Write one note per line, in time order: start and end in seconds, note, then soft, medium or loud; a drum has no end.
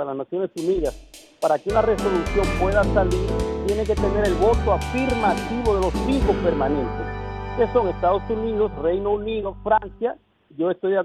0.57 closed hi-hat medium
0.85 closed hi-hat medium
1.13 closed hi-hat soft
1.42 closed hi-hat medium
1.69 2.23 G1 medium
1.69 1.96 G3 medium
1.69 1.96 D4 medium
1.69 1.96 F#4 medium
1.69 1.95 B4 medium
1.69 kick soft
1.69 ride medium
1.97 2.12 G3 medium
1.97 2.13 A3 medium
1.97 2.13 B3 soft
1.97 2.13 D4 medium
1.97 2.25 D4 loud
1.97 2.13 F#4 medium
1.97 2.25 G4 medium
1.97 2.25 B4 medium
1.97 2.25 E5 loud
1.97 hi-hat pedal medium
1.97 ride medium
2.15 ride soft
2.25 2.80 E1 medium
2.25 2.42 B3 medium
2.25 2.41 F4 medium
2.25 2.42 G#4 medium
2.25 2.41 D5 loud
2.25 kick soft
2.25 ride medium
2.42 2.69 B3 medium
2.42 2.69 F4 medium
2.42 2.69 G#4 medium
2.42 2.69 D5 medium
2.42 snare medium
2.42 ride medium
2.55 hi-hat pedal medium
2.71 2.83 G#3 medium
2.71 2.83 D4 medium
2.71 2.83 F4 medium
2.71 2.83 B4 medium
2.71 ride soft
2.82 3.36 A1 medium
2.82 2.97 G3 medium
2.82 3.39 G3 medium
2.82 2.98 A3 soft
2.82 2.98 B3 medium
2.82 3.68 C4 medium
2.82 2.98 C4 medium
2.82 2.98 E4 medium
2.82 3.68 E4 medium
2.82 3.68 A4 medium
2.82 kick soft
2.82 ride medium
3.11 hi-hat pedal medium
3.11 ride medium
3.27 3.65 F#3 medium
3.27 3.65 A3 medium
3.27 3.65 C4 medium
3.27 3.65 E4 medium
3.27 3.65 B4 medium
3.27 ride soft
3.39 3.93 D2 medium
3.39 kick soft
3.39 ride medium
3.68 hi-hat pedal soft
3.68 ride medium
3.85 ride soft
3.97 4.50 G1 medium
3.97 4.74 G3 medium
3.97 4.24 G3 medium
3.97 4.74 A3 medium
3.97 4.74 B3 soft
3.97 4.74 D4 medium
3.97 4.24 D4 medium
3.97 4.74 F#4 medium
3.97 4.24 F#4 medium
3.97 4.24 B4 medium
3.97 kick soft
3.97 ride medium
4.25 4.42 E5 loud
4.25 hi-hat pedal medium
4.25 ride medium
4.29 4.42 C4 medium
4.29 4.42 F#4 medium
4.29 4.42 A4 medium
4.42 4.54 B3 medium
4.42 4.54 G4 medium
4.42 ride soft
4.46 4.55 F#4 medium
4.46 4.55 D5 medium
4.53 5.06 D2 medium
4.53 kick soft
4.53 ride medium
4.58 5.92 D4 medium
4.58 5.92 B4 medium
4.58 5.91 F#5 medium
4.58 5.91 G5 loud
4.81 hi-hat pedal medium
4.81 ride medium
4.98 ride soft
5.09 5.62 G1 medium
5.09 kick soft
5.09 ride medium
5.19 snare soft
5.25 5.35 G3 medium
5.25 5.35 A3 medium
5.25 5.35 B3 medium
5.25 5.35 D4 medium
5.25 5.35 F#4 medium
5.25 snare soft
5.37 hi-hat pedal medium
5.37 ride medium
5.65 6.18 B1 medium
5.65 kick soft
5.65 ride medium
5.82 ride medium
5.93 6.08 G3 medium
5.93 6.08 A3 medium
5.93 6.08 B3 soft
5.93 6.08 D4 medium
5.93 6.09 F#4 medium
5.93 snare soft
5.93 hi-hat pedal medium
6.11 snare medium
6.20 9.91 G1 medium
6.20 9.94 G2 medium
6.20 9.96 F#3 medium
6.20 9.94 G3 medium
6.20 9.95 A3 medium
6.20 9.95 B3 medium
6.20 9.21 D4 medium
6.20 9.21 B4 medium
6.20 9.22 F#5 medium
6.20 9.22 G5 medium
6.20 kick medium
6.20 crash medium
6.50 9.91 A4 soft
6.57 9.95 D5 soft
6.66 9.99 F#5 soft
6.74 10.03 A5 soft
6.84 10.08 D6 soft
6.96 10.14 F#6 soft
7.07 10.20 A6 soft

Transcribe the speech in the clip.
de las Naciones Unidas, para que una resolución pueda salir, tiene que tener el voto afirmativo de los cinco permanentes, que son Estados Unidos, Reino Unido, Francia. Yo estoy,